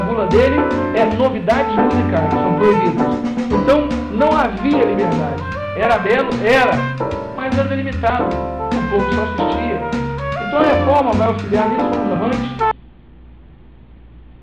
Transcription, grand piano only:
0, 0, Header, 1, 2, 480
1, 0, Start_track
1, 0, Key_signature, 1, "major"
1, 0, Tempo, 400802
1, 1335, Time_signature, 3, 2, 24, 8
1, 4214, Key_signature, 0, "major"
1, 15225, End_track
2, 0, Start_track
2, 0, Title_t, "Grand piano"
2, 0, Program_c, 0, 0
2, 689, Note_on_c, 0, 54, 80
2, 689, Note_on_c, 0, 60, 76
2, 690, Note_on_c, 0, 62, 73
2, 690, Note_on_c, 0, 64, 72
2, 694, Note_on_c, 0, 69, 91
2, 1303, Note_off_c, 0, 54, 0
2, 1303, Note_off_c, 0, 60, 0
2, 1303, Note_off_c, 0, 62, 0
2, 1304, Note_off_c, 0, 64, 0
2, 1305, Note_off_c, 0, 69, 0
2, 2118, Note_on_c, 0, 67, 84
2, 2124, Note_on_c, 0, 62, 80
2, 2129, Note_on_c, 0, 59, 77
2, 2137, Note_on_c, 0, 66, 81
2, 2137, Note_on_c, 0, 69, 95
2, 2737, Note_off_c, 0, 67, 0
2, 2740, Note_off_c, 0, 62, 0
2, 2743, Note_off_c, 0, 59, 0
2, 2747, Note_off_c, 0, 66, 0
2, 2747, Note_off_c, 0, 69, 0
2, 2782, Note_on_c, 0, 55, 69
2, 2782, Note_on_c, 0, 59, 63
2, 2783, Note_on_c, 0, 69, 73
2, 2784, Note_on_c, 0, 62, 61
2, 2784, Note_on_c, 0, 66, 67
2, 3058, Note_off_c, 0, 55, 0
2, 3058, Note_off_c, 0, 59, 0
2, 3058, Note_off_c, 0, 69, 0
2, 3059, Note_off_c, 0, 62, 0
2, 3059, Note_off_c, 0, 66, 0
2, 3573, Note_on_c, 0, 55, 78
2, 3586, Note_on_c, 0, 59, 72
2, 3593, Note_on_c, 0, 62, 70
2, 3594, Note_on_c, 0, 69, 82
2, 3596, Note_on_c, 0, 66, 75
2, 3722, Note_off_c, 0, 55, 0
2, 3728, Note_off_c, 0, 59, 0
2, 3731, Note_off_c, 0, 62, 0
2, 3732, Note_off_c, 0, 69, 0
2, 3733, Note_off_c, 0, 66, 0
2, 4215, Note_on_c, 0, 55, 63
2, 4220, Note_on_c, 0, 60, 56
2, 4227, Note_on_c, 0, 64, 59
2, 4229, Note_on_c, 0, 71, 68
2, 4231, Note_on_c, 0, 62, 61
2, 4943, Note_off_c, 0, 55, 0
2, 4946, Note_off_c, 0, 60, 0
2, 4949, Note_off_c, 0, 64, 0
2, 4950, Note_off_c, 0, 71, 0
2, 4951, Note_off_c, 0, 62, 0
2, 5654, Note_on_c, 0, 56, 61
2, 5661, Note_on_c, 0, 60, 61
2, 5664, Note_on_c, 0, 65, 55
2, 5667, Note_on_c, 0, 70, 71
2, 5668, Note_on_c, 0, 62, 54
2, 6382, Note_off_c, 0, 56, 0
2, 6386, Note_off_c, 0, 60, 0
2, 6388, Note_off_c, 0, 65, 0
2, 6389, Note_off_c, 0, 70, 0
2, 6390, Note_off_c, 0, 62, 0
2, 8383, Note_on_c, 0, 70, 59
2, 8385, Note_on_c, 0, 61, 58
2, 8386, Note_on_c, 0, 55, 64
2, 8390, Note_on_c, 0, 64, 57
2, 8390, Note_on_c, 0, 69, 71
2, 8989, Note_off_c, 0, 70, 0
2, 8990, Note_off_c, 0, 55, 0
2, 8990, Note_off_c, 0, 61, 0
2, 8993, Note_off_c, 0, 64, 0
2, 8993, Note_off_c, 0, 69, 0
2, 9809, Note_on_c, 0, 55, 68
2, 9810, Note_on_c, 0, 60, 61
2, 9813, Note_on_c, 0, 64, 57
2, 9816, Note_on_c, 0, 65, 60
2, 9821, Note_on_c, 0, 69, 68
2, 10422, Note_off_c, 0, 55, 0
2, 10422, Note_off_c, 0, 60, 0
2, 10424, Note_off_c, 0, 64, 0
2, 10425, Note_off_c, 0, 65, 0
2, 10428, Note_off_c, 0, 69, 0
2, 11238, Note_on_c, 0, 61, 66
2, 11239, Note_on_c, 0, 55, 71
2, 11244, Note_on_c, 0, 63, 68
2, 11245, Note_on_c, 0, 65, 71
2, 11254, Note_on_c, 0, 70, 83
2, 11856, Note_off_c, 0, 55, 0
2, 11856, Note_off_c, 0, 61, 0
2, 11859, Note_off_c, 0, 63, 0
2, 11859, Note_off_c, 0, 65, 0
2, 11864, Note_off_c, 0, 70, 0
2, 12683, Note_on_c, 0, 55, 68
2, 12683, Note_on_c, 0, 65, 63
2, 12684, Note_on_c, 0, 60, 67
2, 12686, Note_on_c, 0, 62, 66
2, 12693, Note_on_c, 0, 69, 77
2, 13298, Note_off_c, 0, 55, 0
2, 13298, Note_off_c, 0, 65, 0
2, 13299, Note_off_c, 0, 60, 0
2, 13300, Note_off_c, 0, 62, 0
2, 13304, Note_off_c, 0, 69, 0
2, 14100, Note_on_c, 0, 55, 66
2, 14109, Note_on_c, 0, 65, 60
2, 14111, Note_on_c, 0, 62, 61
2, 14114, Note_on_c, 0, 59, 60
2, 14117, Note_on_c, 0, 69, 74
2, 14727, Note_off_c, 0, 55, 0
2, 14732, Note_off_c, 0, 62, 0
2, 14732, Note_off_c, 0, 65, 0
2, 14734, Note_off_c, 0, 59, 0
2, 14735, Note_off_c, 0, 69, 0
2, 15225, End_track
0, 0, End_of_file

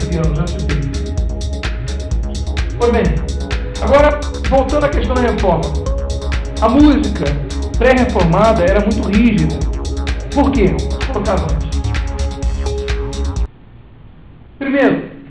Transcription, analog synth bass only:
0, 0, Header, 1, 2, 480
1, 0, Start_track
1, 0, Tempo, 468750
1, 1204, Time_signature, 4, 2, 24, 8
1, 13780, End_track
2, 0, Start_track
2, 0, Title_t, "Analog synth bass"
2, 0, Program_c, 0, 38
2, 3, Note_on_c, 0, 37, 102
2, 177, Note_off_c, 0, 37, 0
2, 485, Note_on_c, 0, 37, 93
2, 571, Note_off_c, 0, 37, 0
2, 604, Note_on_c, 0, 37, 96
2, 777, Note_off_c, 0, 37, 0
2, 964, Note_on_c, 0, 37, 90
2, 1137, Note_off_c, 0, 37, 0
2, 1443, Note_on_c, 0, 37, 97
2, 1617, Note_off_c, 0, 37, 0
2, 1923, Note_on_c, 0, 37, 97
2, 2097, Note_off_c, 0, 37, 0
2, 2404, Note_on_c, 0, 37, 95
2, 2491, Note_off_c, 0, 37, 0
2, 2523, Note_on_c, 0, 37, 93
2, 2696, Note_off_c, 0, 37, 0
2, 2883, Note_on_c, 0, 37, 88
2, 3057, Note_off_c, 0, 37, 0
2, 3363, Note_on_c, 0, 37, 100
2, 3537, Note_off_c, 0, 37, 0
2, 3843, Note_on_c, 0, 37, 97
2, 4017, Note_off_c, 0, 37, 0
2, 4323, Note_on_c, 0, 37, 84
2, 4411, Note_off_c, 0, 37, 0
2, 4444, Note_on_c, 0, 37, 87
2, 4617, Note_off_c, 0, 37, 0
2, 4803, Note_on_c, 0, 32, 89
2, 4977, Note_off_c, 0, 32, 0
2, 5283, Note_on_c, 0, 37, 99
2, 5457, Note_off_c, 0, 37, 0
2, 5764, Note_on_c, 0, 37, 99
2, 5937, Note_off_c, 0, 37, 0
2, 6243, Note_on_c, 0, 37, 99
2, 6330, Note_off_c, 0, 37, 0
2, 6363, Note_on_c, 0, 37, 94
2, 6536, Note_off_c, 0, 37, 0
2, 6722, Note_on_c, 0, 37, 90
2, 6896, Note_off_c, 0, 37, 0
2, 7203, Note_on_c, 0, 37, 94
2, 7376, Note_off_c, 0, 37, 0
2, 7684, Note_on_c, 0, 37, 97
2, 7857, Note_off_c, 0, 37, 0
2, 8164, Note_on_c, 0, 37, 97
2, 8251, Note_off_c, 0, 37, 0
2, 8285, Note_on_c, 0, 37, 95
2, 8457, Note_off_c, 0, 37, 0
2, 8645, Note_on_c, 0, 37, 89
2, 8818, Note_off_c, 0, 37, 0
2, 9125, Note_on_c, 0, 37, 97
2, 9298, Note_off_c, 0, 37, 0
2, 9605, Note_on_c, 0, 37, 99
2, 9778, Note_off_c, 0, 37, 0
2, 10085, Note_on_c, 0, 37, 102
2, 10172, Note_off_c, 0, 37, 0
2, 10204, Note_on_c, 0, 37, 100
2, 10377, Note_off_c, 0, 37, 0
2, 10563, Note_on_c, 0, 37, 93
2, 10737, Note_off_c, 0, 37, 0
2, 11045, Note_on_c, 0, 37, 97
2, 11218, Note_off_c, 0, 37, 0
2, 11525, Note_on_c, 0, 37, 95
2, 11698, Note_off_c, 0, 37, 0
2, 12004, Note_on_c, 0, 37, 100
2, 12091, Note_off_c, 0, 37, 0
2, 12125, Note_on_c, 0, 37, 94
2, 12297, Note_off_c, 0, 37, 0
2, 12484, Note_on_c, 0, 37, 103
2, 12657, Note_off_c, 0, 37, 0
2, 12963, Note_on_c, 0, 37, 104
2, 13136, Note_off_c, 0, 37, 0
2, 13442, Note_on_c, 0, 37, 97
2, 13616, Note_off_c, 0, 37, 0
2, 13780, End_track
0, 0, End_of_file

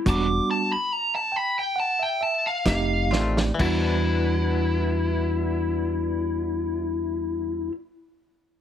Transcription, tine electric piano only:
0, 0, Header, 1, 2, 480
1, 0, Start_track
1, 0, Key_signature, 1, "minor"
1, 0, Tempo, 848656
1, 33, Time_signature, 4, 2, 24, 8
1, 994, Tempo, 898204
1, 1474, Tempo, 956938
1, 4457, End_track
2, 0, Start_track
2, 0, Title_t, "Tine electric piano"
2, 0, Program_c, 0, 4
2, 30, Note_on_c, 0, 55, 83
2, 33, Note_on_c, 0, 59, 76
2, 33, Note_on_c, 0, 62, 87
2, 34, Note_on_c, 0, 66, 103
2, 413, Note_off_c, 0, 55, 0
2, 414, Note_off_c, 0, 59, 0
2, 414, Note_off_c, 0, 62, 0
2, 415, Note_off_c, 0, 66, 0
2, 747, Note_on_c, 0, 79, 70
2, 888, Note_off_c, 0, 79, 0
2, 994, Note_on_c, 0, 78, 68
2, 1120, Note_on_c, 0, 76, 59
2, 1130, Note_off_c, 0, 78, 0
2, 1228, Note_off_c, 0, 76, 0
2, 1235, Note_on_c, 0, 76, 65
2, 1372, Note_off_c, 0, 76, 0
2, 1473, Note_on_c, 0, 57, 84
2, 1475, Note_on_c, 0, 60, 78
2, 1475, Note_on_c, 0, 75, 68
2, 1477, Note_on_c, 0, 63, 88
2, 1477, Note_on_c, 0, 67, 95
2, 1691, Note_off_c, 0, 75, 0
2, 1708, Note_on_c, 0, 74, 70
2, 1905, Note_off_c, 0, 57, 0
2, 1905, Note_off_c, 0, 60, 0
2, 1906, Note_off_c, 0, 63, 0
2, 1907, Note_off_c, 0, 67, 0
2, 1929, Note_off_c, 0, 74, 0
2, 1936, Note_on_c, 0, 55, 73
2, 1943, Note_on_c, 0, 59, 69
2, 1950, Note_on_c, 0, 62, 74
2, 1957, Note_on_c, 0, 66, 83
2, 3991, Note_off_c, 0, 55, 0
2, 3999, Note_off_c, 0, 59, 0
2, 4005, Note_off_c, 0, 62, 0
2, 4012, Note_off_c, 0, 66, 0
2, 4457, End_track
0, 0, End_of_file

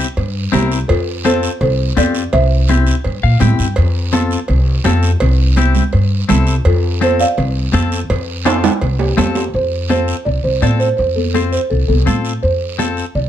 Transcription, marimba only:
0, 0, Header, 1, 2, 480
1, 0, Start_track
1, 0, Key_signature, -1, "major"
1, 0, Tempo, 360577
1, 1187, Time_signature, 4, 2, 24, 8
1, 17688, End_track
2, 0, Start_track
2, 0, Title_t, "Marimba"
2, 0, Program_c, 0, 12
2, 1173, Note_on_c, 0, 69, 85
2, 1186, Note_on_c, 0, 65, 61
2, 1625, Note_off_c, 0, 69, 0
2, 1632, Note_off_c, 0, 65, 0
2, 1668, Note_on_c, 0, 72, 90
2, 1676, Note_on_c, 0, 69, 75
2, 2117, Note_off_c, 0, 69, 0
2, 2136, Note_off_c, 0, 72, 0
2, 2152, Note_on_c, 0, 72, 77
2, 2157, Note_on_c, 0, 69, 68
2, 2597, Note_off_c, 0, 69, 0
2, 2634, Note_on_c, 0, 74, 96
2, 2641, Note_on_c, 0, 69, 63
2, 2642, Note_off_c, 0, 72, 0
2, 3075, Note_off_c, 0, 74, 0
2, 3079, Note_off_c, 0, 69, 0
2, 3105, Note_on_c, 0, 76, 88
2, 3107, Note_on_c, 0, 72, 77
2, 3773, Note_off_c, 0, 76, 0
2, 3774, Note_off_c, 0, 72, 0
2, 8871, Note_on_c, 0, 65, 68
2, 8871, Note_on_c, 0, 69, 95
2, 9312, Note_off_c, 0, 65, 0
2, 9346, Note_off_c, 0, 69, 0
2, 9355, Note_on_c, 0, 72, 98
2, 9362, Note_on_c, 0, 69, 75
2, 9574, Note_off_c, 0, 69, 0
2, 9589, Note_on_c, 0, 77, 104
2, 9593, Note_on_c, 0, 74, 88
2, 9594, Note_off_c, 0, 72, 0
2, 12171, Note_off_c, 0, 77, 0
2, 12173, Note_off_c, 0, 74, 0
2, 12711, Note_on_c, 0, 72, 91
2, 13173, Note_off_c, 0, 72, 0
2, 13189, Note_on_c, 0, 72, 84
2, 13650, Note_on_c, 0, 74, 89
2, 13680, Note_off_c, 0, 72, 0
2, 13897, Note_on_c, 0, 72, 90
2, 13903, Note_off_c, 0, 74, 0
2, 14139, Note_on_c, 0, 74, 80
2, 14147, Note_off_c, 0, 72, 0
2, 14364, Note_off_c, 0, 74, 0
2, 14370, Note_on_c, 0, 72, 94
2, 14481, Note_off_c, 0, 72, 0
2, 14604, Note_on_c, 0, 72, 88
2, 14851, Note_on_c, 0, 69, 81
2, 14862, Note_off_c, 0, 72, 0
2, 14962, Note_off_c, 0, 69, 0
2, 15095, Note_on_c, 0, 69, 78
2, 15323, Note_off_c, 0, 69, 0
2, 15337, Note_on_c, 0, 72, 80
2, 15565, Note_off_c, 0, 72, 0
2, 15577, Note_on_c, 0, 69, 77
2, 15687, Note_off_c, 0, 69, 0
2, 15819, Note_on_c, 0, 69, 78
2, 16270, Note_off_c, 0, 69, 0
2, 16542, Note_on_c, 0, 72, 91
2, 17510, Note_on_c, 0, 74, 88
2, 17537, Note_off_c, 0, 72, 0
2, 17619, Note_off_c, 0, 74, 0
2, 17688, End_track
0, 0, End_of_file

